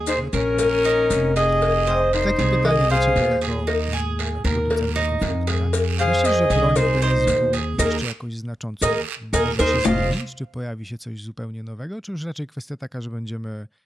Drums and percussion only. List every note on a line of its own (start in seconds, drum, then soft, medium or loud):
0.07 cowbell medium
0.07 short guiro medium
0.07 maracas medium
0.33 short guiro medium
0.33 maracas soft
0.59 cowbell loud
0.59 long guiro medium
0.59 maracas medium
0.84 maracas soft
1.10 cowbell medium
1.10 short guiro medium
1.10 maracas medium
1.36 cowbell medium
1.36 short guiro medium
1.36 maracas soft
1.61 cowbell loud
1.61 long guiro medium
2.13 cowbell medium
2.13 short guiro medium
2.39 short guiro medium
2.65 cowbell loud
2.65 long guiro medium
3.16 cowbell medium
3.16 short guiro medium
3.42 short guiro medium
3.68 cowbell loud
3.68 long guiro medium
4.19 cowbell medium
4.19 short guiro medium
4.45 short guiro medium
4.70 cowbell loud
4.70 long guiro medium
5.22 cowbell medium
5.22 short guiro medium
5.47 cowbell medium
5.47 short guiro medium
5.73 cowbell loud
5.73 long guiro medium
5.73 maracas medium
5.99 maracas soft
6.24 cowbell medium
6.24 short guiro medium
6.24 maracas medium
6.50 short guiro medium
6.50 maracas soft
6.76 cowbell loud
6.76 long guiro medium
6.76 maracas medium
7.02 maracas soft
7.27 cowbell medium
7.27 short guiro medium
7.27 maracas medium
7.53 short guiro medium
7.53 maracas soft
7.79 cowbell loud
7.79 long guiro loud
7.79 maracas loud
8.82 cowbell loud
8.82 long guiro loud
8.82 maracas loud
9.33 cowbell loud
9.33 long guiro loud
9.33 maracas loud
9.59 cowbell loud
9.59 long guiro loud
9.59 maracas medium
9.85 low bongo loud
9.85 long guiro medium
9.85 maracas medium